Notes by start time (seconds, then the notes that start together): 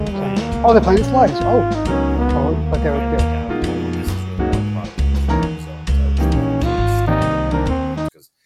Already playing: G#3
0.06 D#2, ride
0.12 G3
0.36 snare, ride
0.41 A#3
0.52 C#2, hi-hat pedal
0.67 snare
0.82 snare
0.97 A#1 C#4, hi-hat pedal, ride
1.26 muted upright bass stroke, snare
1.31 F4
1.40 G#1, ride
1.71 snare
1.75 D#4
1.85 C#2 F#3 B3 C#4 D#4 A#4, hi-hat pedal, ride
1.89 C#4
2.18 B3
2.29 D#2, ride
2.51 A3
2.63 A#3
2.73 C#2, ride
3.18 D#2, hi-hat pedal, ride
3.47 B2 G#3 A#3 D#4 F4, muted upright bass stroke
3.62 F2, hi-hat pedal, ride
3.93 ride
4.06 F#2, snare, ride
4.38 G#3 A#3 C#4 D#4 F#4, kick
4.52 G#2, hi-hat pedal, ride
4.83 muted upright bass stroke, snare
4.98 C#2, ride
5.14 snare
5.28 E3 A#3 C#4 D#4 A#4, snare
5.42 D#2, ride
5.87 C#2, hi-hat pedal, ride
6.17 E3 A#3 C#4 D#4 G4, ride
6.32 A#1 C#4, ride
6.61 F4, kick, crash
6.77 G#1
7.07 D#3 A#3 C4 D#4 G4 D5
7.21 C2, hi-hat pedal, ride
7.51 D#3 A#3 C4 D4 A#4, ride
7.66 D#2 C4, ride
7.96 D#4, snare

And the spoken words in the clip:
they're playing. playing. Oh, they're playing the Flyers. Oh. Yeah. Oh, but they're, they're have, although this is really more a product of time zones. I wish the NHL would stagger more of their games because